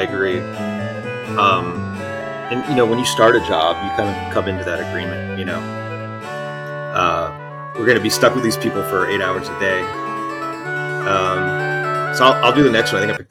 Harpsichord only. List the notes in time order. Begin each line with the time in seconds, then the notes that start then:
Already playing: A3 C4 E4
0.08 C3
0.32 A2
0.53 B3 D4 E4
0.58 G#2
0.81 A2
1.03 B2
1.24 A3 C4 E4
1.28 A2
1.52 B2
1.75 G2
1.94 A3 E4 G4
1.99 C#3
2.63 A3 D4 F#4
2.68 D3
3.35 E2 C#4 E4
4.03 A3 D4 A4
4.08 F#2
4.74 B3 D4 G4
4.79 G2
5.47 A3 C#4 G4
5.52 A2
6.21 A3 D4 F#4
6.26 D3
7.75 D3
7.87 D4
8.00 F#4
8.12 D4
8.25 F#4
8.38 D5
8.63 B3
8.76 E4
8.88 B3
9.00 E4
9.11 B4
9.23 C#3
9.35 A3
9.47 E4
9.59 A3
9.70 E4
9.82 A4
9.94 G4
10.06 A3
10.17 E4
10.29 A4
10.42 B4
10.53 A4
10.65 D3
10.76 D4
10.89 F#4
11.01 D4
11.14 F#4
11.25 D5
11.47 C#4
11.59 A4
11.71 C#4
11.84 A4
11.95 C#5
12.20 D4
12.32 A4
12.44 D4
12.55 A4
12.67 D5
12.79 A4
12.90 D4
13.02 A4
13.14 D5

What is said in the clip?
agree. Um, and you know, when you start a job, you kind of come into that agreement. You know, uh, we're going to be stuck with these people for eight hours a day. Um, so I'll, I'll do the next one. I think I picked